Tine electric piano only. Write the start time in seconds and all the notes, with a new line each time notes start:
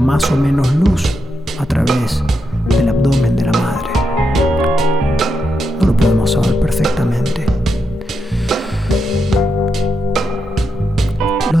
Already playing: D#3 D#4 G4 D5
2.66 A#3 F4
2.71 G#4 C#5
3.53 G#5
3.76 C6
3.96 A#5
4.18 G#5
4.33 D#3 D#4
4.37 G4 C#5
5.98 G#3 G4 A#4
6.03 C5 D5
8.89 G#3 G4 A#4 C5 D5
9.30 G3 G4
9.34 B4 F5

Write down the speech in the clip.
más o menos luz a través del abdomen de la madre. No lo podemos saber perfectamente. Lo